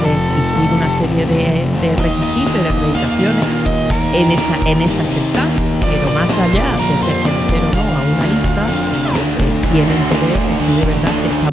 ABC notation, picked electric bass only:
X:1
M:4/4
L:1/8
Q:1/4=125
K:Dphr
V:1 name="Picked electric bass" clef=bass
F,,, F,,, F,,,2 A,,, E,, F,,, F,,, | E,, E,, E,, E,, E,, B,, B,,2 | E,, E,, E,,2 G,, C, E,, E,, | B,,, B,,, B,,, B,,, B,,, F,, F,,2 |
D,, D,, D,,2 F,, C, D,, D,, | D,, D,, D,, D,, D,, A,,, D,, D,, |]